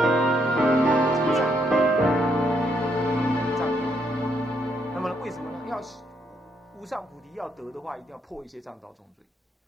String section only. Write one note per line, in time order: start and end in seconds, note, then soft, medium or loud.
0.00 1.97 D#3 medium
0.00 1.97 A#3 medium
0.00 1.97 C4 medium
0.00 1.97 F4 medium
0.00 1.97 G4 medium
1.99 5.69 A#2 medium
1.99 5.70 A#3 soft
1.99 5.69 C4 medium
1.99 5.69 D4 medium
1.99 5.70 A4 medium